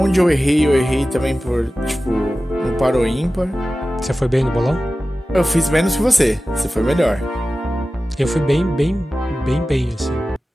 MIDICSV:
0, 0, Header, 1, 3, 480
1, 0, Start_track
1, 0, Tempo, 588235
1, 1677, Time_signature, 4, 2, 24, 8
1, 8455, End_track
2, 0, Start_track
2, 0, Title_t, "Analog polysynth"
2, 0, Program_c, 0, 90
2, 0, Note_on_c, 0, 55, 85
2, 0, Note_on_c, 0, 60, 82
2, 0, Note_on_c, 0, 64, 81
2, 0, Note_on_c, 0, 67, 95
2, 189, Note_off_c, 0, 55, 0
2, 189, Note_off_c, 0, 60, 0
2, 189, Note_off_c, 0, 64, 0
2, 189, Note_off_c, 0, 67, 0
2, 477, Note_on_c, 0, 55, 84
2, 477, Note_on_c, 0, 60, 77
2, 477, Note_on_c, 0, 64, 80
2, 477, Note_on_c, 0, 67, 93
2, 1053, Note_off_c, 0, 55, 0
2, 1053, Note_off_c, 0, 60, 0
2, 1053, Note_off_c, 0, 64, 0
2, 1053, Note_off_c, 0, 67, 0
2, 1437, Note_on_c, 0, 55, 87
2, 1437, Note_on_c, 0, 60, 81
2, 1437, Note_on_c, 0, 64, 83
2, 1437, Note_on_c, 0, 67, 96
2, 1551, Note_off_c, 0, 55, 0
2, 1551, Note_off_c, 0, 60, 0
2, 1551, Note_off_c, 0, 64, 0
2, 1551, Note_off_c, 0, 67, 0
2, 1677, Note_on_c, 0, 57, 87
2, 1677, Note_on_c, 0, 60, 78
2, 1677, Note_on_c, 0, 65, 77
2, 1677, Note_on_c, 0, 69, 94
2, 1893, Note_off_c, 0, 57, 0
2, 1893, Note_off_c, 0, 60, 0
2, 1893, Note_off_c, 0, 65, 0
2, 1893, Note_off_c, 0, 69, 0
2, 2036, Note_on_c, 0, 65, 83
2, 2036, Note_on_c, 0, 69, 94
2, 2037, Note_on_c, 0, 57, 86
2, 2037, Note_on_c, 0, 60, 80
2, 2541, Note_off_c, 0, 57, 0
2, 2541, Note_off_c, 0, 60, 0
2, 2541, Note_off_c, 0, 65, 0
2, 2541, Note_off_c, 0, 69, 0
2, 2877, Note_on_c, 0, 57, 89
2, 2877, Note_on_c, 0, 60, 82
2, 2877, Note_on_c, 0, 65, 84
2, 2877, Note_on_c, 0, 69, 98
2, 3309, Note_off_c, 0, 57, 0
2, 3309, Note_off_c, 0, 60, 0
2, 3309, Note_off_c, 0, 65, 0
2, 3309, Note_off_c, 0, 69, 0
2, 3597, Note_on_c, 0, 58, 89
2, 3597, Note_on_c, 0, 62, 78
2, 3597, Note_on_c, 0, 67, 81
2, 3597, Note_on_c, 0, 70, 94
2, 4029, Note_off_c, 0, 58, 0
2, 4029, Note_off_c, 0, 62, 0
2, 4029, Note_off_c, 0, 67, 0
2, 4029, Note_off_c, 0, 70, 0
2, 4317, Note_on_c, 0, 58, 82
2, 4317, Note_on_c, 0, 62, 76
2, 4317, Note_on_c, 0, 67, 80
2, 4317, Note_on_c, 0, 70, 94
2, 4893, Note_off_c, 0, 58, 0
2, 4893, Note_off_c, 0, 62, 0
2, 4893, Note_off_c, 0, 67, 0
2, 4893, Note_off_c, 0, 70, 0
2, 5277, Note_on_c, 0, 58, 92
2, 5277, Note_on_c, 0, 62, 82
2, 5277, Note_on_c, 0, 67, 81
2, 5277, Note_on_c, 0, 70, 99
2, 5392, Note_off_c, 0, 58, 0
2, 5392, Note_off_c, 0, 62, 0
2, 5392, Note_off_c, 0, 67, 0
2, 5392, Note_off_c, 0, 70, 0
2, 5517, Note_on_c, 0, 58, 87
2, 5517, Note_on_c, 0, 62, 81
2, 5517, Note_on_c, 0, 65, 80
2, 5518, Note_on_c, 0, 70, 97
2, 5733, Note_off_c, 0, 58, 0
2, 5733, Note_off_c, 0, 62, 0
2, 5733, Note_off_c, 0, 65, 0
2, 5733, Note_off_c, 0, 70, 0
2, 5878, Note_on_c, 0, 58, 89
2, 5878, Note_on_c, 0, 62, 79
2, 5878, Note_on_c, 0, 65, 82
2, 5878, Note_on_c, 0, 70, 97
2, 6381, Note_off_c, 0, 58, 0
2, 6381, Note_off_c, 0, 62, 0
2, 6381, Note_off_c, 0, 65, 0
2, 6381, Note_off_c, 0, 70, 0
2, 6717, Note_on_c, 0, 58, 89
2, 6717, Note_on_c, 0, 65, 81
2, 6718, Note_on_c, 0, 62, 84
2, 6718, Note_on_c, 0, 70, 97
2, 7149, Note_off_c, 0, 58, 0
2, 7149, Note_off_c, 0, 62, 0
2, 7149, Note_off_c, 0, 65, 0
2, 7149, Note_off_c, 0, 70, 0
2, 7437, Note_on_c, 0, 67, 78
2, 7437, Note_on_c, 0, 72, 96
2, 7438, Note_on_c, 0, 60, 87
2, 7438, Note_on_c, 0, 64, 80
2, 7869, Note_off_c, 0, 60, 0
2, 7869, Note_off_c, 0, 64, 0
2, 7869, Note_off_c, 0, 67, 0
2, 7869, Note_off_c, 0, 72, 0
2, 8157, Note_on_c, 0, 60, 84
2, 8157, Note_on_c, 0, 64, 79
2, 8157, Note_on_c, 0, 67, 77
2, 8157, Note_on_c, 0, 69, 95
2, 8455, Note_off_c, 0, 60, 0
2, 8455, Note_off_c, 0, 64, 0
2, 8455, Note_off_c, 0, 67, 0
2, 8455, Note_off_c, 0, 69, 0
2, 8455, End_track
3, 0, Start_track
3, 0, Title_t, "Analog synth bass"
3, 0, Program_c, 1, 38
3, 0, Note_on_c, 1, 36, 97
3, 164, Note_off_c, 1, 36, 0
3, 236, Note_on_c, 1, 36, 93
3, 404, Note_off_c, 1, 36, 0
3, 477, Note_on_c, 1, 38, 86
3, 645, Note_off_c, 1, 38, 0
3, 716, Note_on_c, 1, 36, 111
3, 884, Note_off_c, 1, 36, 0
3, 956, Note_on_c, 1, 36, 101
3, 1125, Note_off_c, 1, 36, 0
3, 1196, Note_on_c, 1, 36, 104
3, 1364, Note_off_c, 1, 36, 0
3, 1437, Note_on_c, 1, 31, 95
3, 1677, Note_on_c, 1, 29, 106
3, 1689, Note_off_c, 1, 31, 0
3, 1845, Note_off_c, 1, 29, 0
3, 1917, Note_on_c, 1, 29, 91
3, 2085, Note_off_c, 1, 29, 0
3, 2157, Note_on_c, 1, 29, 99
3, 2325, Note_off_c, 1, 29, 0
3, 2397, Note_on_c, 1, 31, 94
3, 2565, Note_off_c, 1, 31, 0
3, 2637, Note_on_c, 1, 29, 114
3, 2805, Note_off_c, 1, 29, 0
3, 2877, Note_on_c, 1, 29, 100
3, 3045, Note_off_c, 1, 29, 0
3, 3116, Note_on_c, 1, 29, 111
3, 3285, Note_off_c, 1, 29, 0
3, 3357, Note_on_c, 1, 29, 96
3, 3525, Note_off_c, 1, 29, 0
3, 3596, Note_on_c, 1, 31, 111
3, 3764, Note_off_c, 1, 31, 0
3, 3836, Note_on_c, 1, 31, 102
3, 4004, Note_off_c, 1, 31, 0
3, 4076, Note_on_c, 1, 31, 96
3, 4244, Note_off_c, 1, 31, 0
3, 4317, Note_on_c, 1, 33, 92
3, 4556, Note_on_c, 1, 31, 103
3, 4569, Note_off_c, 1, 33, 0
3, 4725, Note_off_c, 1, 31, 0
3, 4796, Note_on_c, 1, 31, 106
3, 4964, Note_off_c, 1, 31, 0
3, 5036, Note_on_c, 1, 31, 103
3, 5204, Note_off_c, 1, 31, 0
3, 5276, Note_on_c, 1, 33, 88
3, 5444, Note_off_c, 1, 33, 0
3, 5516, Note_on_c, 1, 34, 109
3, 5684, Note_off_c, 1, 34, 0
3, 5755, Note_on_c, 1, 34, 95
3, 5924, Note_off_c, 1, 34, 0
3, 5996, Note_on_c, 1, 34, 105
3, 6164, Note_off_c, 1, 34, 0
3, 6236, Note_on_c, 1, 36, 91
3, 6404, Note_off_c, 1, 36, 0
3, 6476, Note_on_c, 1, 34, 107
3, 6644, Note_off_c, 1, 34, 0
3, 6716, Note_on_c, 1, 34, 102
3, 6884, Note_off_c, 1, 34, 0
3, 6956, Note_on_c, 1, 34, 113
3, 7124, Note_off_c, 1, 34, 0
3, 7196, Note_on_c, 1, 34, 86
3, 7364, Note_off_c, 1, 34, 0
3, 7436, Note_on_c, 1, 36, 109
3, 7604, Note_off_c, 1, 36, 0
3, 7676, Note_on_c, 1, 36, 94
3, 7844, Note_off_c, 1, 36, 0
3, 7916, Note_on_c, 1, 36, 99
3, 8084, Note_off_c, 1, 36, 0
3, 8156, Note_on_c, 1, 38, 84
3, 8324, Note_off_c, 1, 38, 0
3, 8396, Note_on_c, 1, 36, 104
3, 8455, Note_off_c, 1, 36, 0
3, 8455, End_track
0, 0, End_of_file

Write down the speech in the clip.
Onde eu errei, eu errei também por, tipo, no paro ímpar. Você foi bem no bolão? Eu fiz menos que você. Você foi melhor. Eu fui bem, bem, bem, bem, assim.